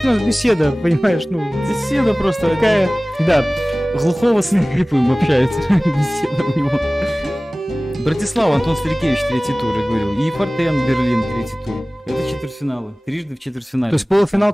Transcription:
Already playing: G#1 D#5
0.03 G4
0.19 D#3 G3 C4 D#4 G#4
0.48 A#4
0.62 D#2 D#3 G3 C4 D#4 G#4
0.91 G4
1.06 D#3 G3 C4 D#4 G#4
1.38 G#4
1.51 C#2 C#3 G#3 C4 F4 G#4 A#4
1.82 C5
1.95 C#3 G#3 C4 F4 G#4
2.27 C#5
2.38 G#1 C#3 G#3 C4 F4 G#4
2.44 A#4
2.72 C5
2.84 C#3 G#3 C4 F4 G#4
3.16 D5
3.27 G1 D3 F3 B3 D4 G4
3.57 B4
3.72 D3 F3 B3 D4 G4
4.15 D2 D3 F3 B3 D4 G4
4.44 F4
4.61 D3 F3 B3 D4 G4
4.93 G4
5.03 F1 F3 C4 D#4 G#4
5.09 G#4
5.38 A#4
5.50 F3 C4 D#4 G#4
5.81 C5
5.92 A#1 F3 C4 D#4 G#4
5.96 G#4
6.24 C5
6.36 C2 F3 C4 D#4 G#4
6.66 D5
6.80 D2 D3 F3 C4 D4 G#4
7.08 G#4
7.24 D3 F3 C4 D4 F4 G#4
7.53 G4
7.68 G#1 D3 F3 C4 D4 G#4
7.94 G#4
8.13 D3 F3 C4 D4 G#4
8.42 A#4
8.56 G1 D3 F3 B3 D4 G4 B4
8.88 C5
9.01 D3 F3 B3 D4 G4 D5
9.32 B4
9.44 D2 D3 F3 B3 D4 G4
9.90 D3 F3 B3 D4 G4
10.17 B4
10.33 C2 C3 G3 A#3 D#4 G4 C5
10.78 C3 G3 A#3 D#4 G4
11.21 G1 C3 G3 A#3 D#4 G4
11.66 C3 G3 A#3 D#4 G4
12.08 C2 C3 G3 A#3 D#4 G4 C5

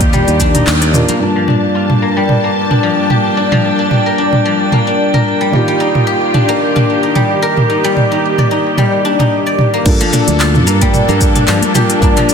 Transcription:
Already playing: D#2 D#3 G3 A#3 D4 D#4 F4 G4 A#4 D5
0.00 kick, closed hi-hat, high conga, shaker
0.13 G3, mid tom, shaker
0.28 D#2, closed hi-hat, muted conga, shaker
0.40 D4, kick, low conga, shaker
0.55 D#4, closed hi-hat, mid tom, shaker
0.67 D#2, clap, shaker
0.82 D5, closed hi-hat, muted conga, shaker
0.93 A#3 D4 F4 A#4, mid tom, shaker
1.09 A#3, closed hi-hat, high conga, low conga, shaker
1.19 G2 G3 A#3 D4 F4 G5 A5
1.23 A5
1.36 F3
1.48 D4, mid tom
1.75 F4
1.90 mid tom
2.02 A#3
2.17 G3
2.29 mid tom
2.44 A#3
2.71 D4, mid tom
2.83 F3
3.10 G4, mid tom
3.37 D4
3.52 F3, mid tom
3.79 D4
3.91 mid tom
4.06 A#4
4.18 D4
4.33 mid tom
4.45 F3
4.72 A#3, mid tom
4.87 D4
5.14 A#4, mid tom
5.41 G3
5.51 D#3 A#3 F4 G4 D5, mid tom
5.55 G4
5.68 G3
5.80 D#4
5.95 mid tom
6.07 G4
6.34 D4, mid tom
6.49 A#3
6.76 D4, mid tom
7.03 D#4
7.15 G3, mid tom
7.42 A#4
7.57 mid tom
7.70 D#4
7.84 G3
7.97 mid tom
8.12 D#4
8.38 D5, mid tom
8.51 D#4
8.78 G3, mid tom
9.05 D4
9.20 D#4, mid tom
9.47 D5
9.59 mid tom
9.74 A#3
9.84 G2 G3 A#3 D4 F4 A4, kick, crash, shaker
10.01 F3, closed hi-hat, high conga, shaker
10.13 D4, mid tom, muted conga, shaker
10.28 D2, closed hi-hat, low conga, shaker
10.40 F4, clap, shaker
10.55 mid tom, shaker
10.67 G2 A#3, shaker
10.81 G3, kick, closed hi-hat, muted conga, high conga, shaker
10.94 mid tom, shaker
11.08 G2 A#3, muted conga, low conga, shaker
11.21 kick, muted conga, shaker
11.36 D4, closed hi-hat, mid tom, shaker
11.48 G2 F3, clap, shaker
11.62 closed hi-hat, high conga, shaker
11.74 A#3 D4 F4 G4 A#4, mid tom, muted conga, low conga, shaker
11.90 closed hi-hat, shaker
12.00 G2 A#3 D4 F4 G4, kick, shaker
12.04 A5
12.16 F3, clap, closed hi-hat, mid tom, high conga, shaker
12.29 muted conga, shaker

